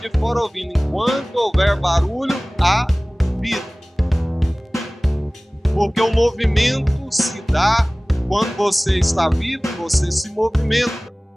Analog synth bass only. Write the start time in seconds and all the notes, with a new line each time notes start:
0.14 D2
0.63 D2
0.76 D2
1.54 D2
1.67 C#2
2.59 B1
3.08 B1
3.20 B1
3.99 F2
4.12 E2
5.04 D2
5.53 D2
5.65 D2
6.44 D2
6.57 C#2
7.49 B1
7.97 B1
8.10 B1
8.89 F2
9.02 E2
9.94 D2
10.42 D2
10.55 D2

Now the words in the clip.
de fora ouvindo. Enquanto houver barulho, há vida. Porque o movimento se dá quando você está vivo, você se movimenta.